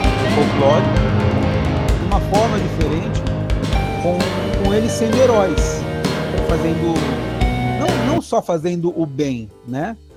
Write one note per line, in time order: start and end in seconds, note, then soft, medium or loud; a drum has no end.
0.01 0.23 G#1 medium
0.01 0.47 G#2 medium
0.01 0.26 G#2 loud
0.01 0.47 D#3 medium
0.01 0.26 D#3 loud
0.01 0.27 G#3 loud
0.01 0.26 C4 loud
0.01 0.24 G5 loud
0.01 kick loud
0.05 0.25 D#4 loud
0.05 0.27 G4 medium
0.05 snare medium
0.17 snare medium
0.25 0.46 G#1 medium
0.25 0.49 G#2 medium
0.25 0.50 D#3 medium
0.25 0.50 G#3 medium
0.25 0.48 G#3 medium
0.25 0.49 C4 medium
0.25 0.49 D#4 medium
0.25 0.73 F5 loud
0.29 0.71 F4 medium
0.29 snare medium
0.40 snare medium
0.48 0.69 G#1 medium
0.48 0.96 G#2 loud
0.48 0.72 G#2 medium
0.48 0.95 D#3 loud
0.48 0.73 D#3 medium
0.48 0.73 G#3 loud
0.48 0.73 G#3 medium
0.48 0.72 C4 loud
0.48 0.71 D#4 loud
0.48 high tom medium
0.63 high tom medium
0.70 0.92 G#1 medium
0.70 1.42 C4 medium
0.70 1.43 D#4 medium
0.70 0.94 D#5 medium
0.70 high tom medium
0.74 0.95 G#2 medium
0.74 0.96 D#3 medium
0.74 1.42 G#3 medium
0.74 0.97 G#3 loud
0.74 0.95 D#4 medium
0.85 mid tom medium
0.94 1.15 G#1 medium
0.94 1.18 G#2 medium
0.94 1.19 D#3 medium
0.94 1.19 G#3 loud
0.94 1.60 C5 medium
0.94 kick medium
0.94 mid tom medium
0.98 1.62 C4 medium
1.09 mid tom medium
1.18 1.38 F1 medium
1.18 1.41 G#2 medium
1.18 1.41 D#3 medium
1.18 1.41 G#3 medium
1.18 1.42 C4 medium
1.18 1.43 D#4 medium
1.18 mid tom loud
1.31 mid tom medium
1.41 1.61 G#1 loud
1.41 1.64 G#2 loud
1.41 1.65 D#3 medium
1.41 1.87 D#3 medium
1.41 1.65 G#3 medium
1.41 1.67 G#3 medium
1.41 1.65 C4 medium
1.41 1.64 D#4 medium
1.41 mid tom loud
1.54 floor tom medium
1.65 1.84 F1 medium
1.65 1.87 G#2 loud
1.65 1.87 D#3 medium
1.65 1.87 G#3 medium
1.65 1.88 G#3 medium
1.65 1.88 C4 medium
1.65 1.87 D#4 medium
1.65 floor tom loud
1.77 floor tom loud
1.88 2.10 G#1 medium
1.88 2.10 G#2 medium
1.88 3.04 G#2 medium
1.88 2.10 D#3 medium
1.88 2.10 G#3 medium
1.88 kick loud
1.88 ride loud
2.11 2.33 G#1 medium
2.11 2.32 G#2 medium
2.11 2.32 D#3 medium
2.11 3.26 D#4 medium
2.11 kick medium
2.11 ride medium
2.34 2.57 G#1 medium
2.34 2.55 G#2 medium
2.34 2.56 D#3 medium
2.34 3.03 C4 medium
2.34 snare loud
2.34 ride medium
2.57 2.79 G#1 loud
2.57 2.78 G#2 medium
2.57 2.78 D#3 medium
2.57 3.74 D#3 medium
2.57 ride medium
2.81 3.03 G#1 loud
2.81 3.02 G#2 medium
2.81 3.02 D#3 medium
2.81 3.48 G#3 medium
2.81 kick loud
2.92 kick medium
3.04 3.26 G#1 medium
3.04 3.25 G#2 medium
3.04 3.25 D#3 medium
3.04 3.73 C4 medium
3.15 kick medium
3.27 3.71 G#1 medium
3.27 3.48 G#2 medium
3.27 3.48 D#3 medium
3.27 3.73 D#4 medium
3.27 kick medium
3.50 3.71 G#2 medium
3.50 3.71 D#3 medium
3.50 3.73 G#3 medium
3.50 kick medium
3.63 snare medium
3.72 4.11 G1 medium
3.72 3.94 G2 medium
3.72 3.94 D3 loud
3.72 3.94 G3 loud
3.72 4.22 G5 medium
3.72 kick loud
3.72 open hi-hat medium
3.95 4.16 G2 medium
3.95 4.17 D3 medium
3.95 4.18 G3 medium
4.18 4.57 G1 medium
4.18 4.40 G2 medium
4.18 4.40 D3 medium
4.18 4.41 G3 medium
4.18 5.35 D4 medium
4.18 4.63 D5 medium
4.18 snare loud
4.18 open hi-hat medium
4.42 4.63 G2 medium
4.42 4.64 D3 medium
4.42 4.65 G3 medium
4.42 4.88 A#3 medium
4.54 kick medium
4.64 4.84 G1 medium
4.64 4.85 G2 medium
4.64 4.86 D3 medium
4.64 4.86 G3 medium
4.64 4.87 D5 medium
4.64 kick medium
4.64 open hi-hat medium
4.86 5.07 G1 medium
4.86 5.09 G2 medium
4.86 5.09 D3 medium
4.86 5.09 G3 medium
4.86 5.58 A#3 medium
4.86 5.09 D5 medium
5.10 5.30 G1 medium
5.10 5.32 G2 loud
5.10 5.33 D3 medium
5.10 5.33 G3 loud
5.10 5.34 C5 medium
5.10 snare medium
5.10 open hi-hat soft
5.33 5.54 D2 medium
5.33 5.56 G2 medium
5.33 5.56 D3 medium
5.33 5.56 G3 medium
5.33 5.77 A#4 medium
5.57 5.77 D#2 medium
5.57 5.79 D#3 medium
5.57 5.79 A#3 medium
5.57 5.79 D#4 loud
5.57 kick loud
5.57 open hi-hat medium
5.80 6.00 D#2 medium
5.80 6.02 D#3 medium
5.80 6.95 F#3 medium
5.80 6.02 A#3 medium
5.80 6.02 D#4 loud
6.03 6.42 D#2 medium
6.03 6.24 D#3 medium
6.03 6.25 A#3 medium
6.03 6.26 D#4 medium
6.03 snare loud
6.03 open hi-hat medium
6.26 6.49 D#3 medium
6.26 6.50 A#3 medium
6.26 6.50 D#4 medium
6.38 kick medium
6.49 6.88 D#2 medium
6.49 6.72 D#3 medium
6.49 6.72 A#3 medium
6.49 6.73 D#4 medium
6.49 kick medium
6.49 open hi-hat medium
6.74 6.94 D#3 medium
6.74 6.95 A#3 medium
6.74 6.95 D#4 medium
6.95 7.15 D#2 medium
6.95 7.18 D#3 medium
6.95 7.19 A#3 loud
6.95 7.19 D#4 loud
6.95 snare medium
6.95 open hi-hat soft
7.18 7.38 A#1 medium
7.18 7.41 D#3 medium
7.18 7.42 F#3 medium
7.18 7.41 A#3 medium
7.18 7.41 D#4 medium
7.41 7.80 B1 medium
7.41 7.63 B2 medium
7.41 7.64 F#3 medium
7.41 7.64 B3 loud
7.41 7.89 F#5 medium
7.41 kick loud
7.41 open hi-hat medium
7.64 7.87 B2 medium
7.64 7.88 F#3 medium
7.64 7.87 B3 medium
7.85 8.18 B1 medium
7.85 8.09 B2 medium
7.85 8.09 F#3 medium
7.85 8.10 B3 medium
7.85 8.18 D4 medium
7.85 8.18 D5 medium
7.85 snare loud
7.85 open hi-hat medium
8.11 8.18 B2 medium
8.11 8.18 F#3 medium
8.11 8.18 B3 loud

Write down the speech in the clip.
do folclore de uma forma diferente, com, com eles sendo heróis, fazendo não, não só fazendo o bem, né?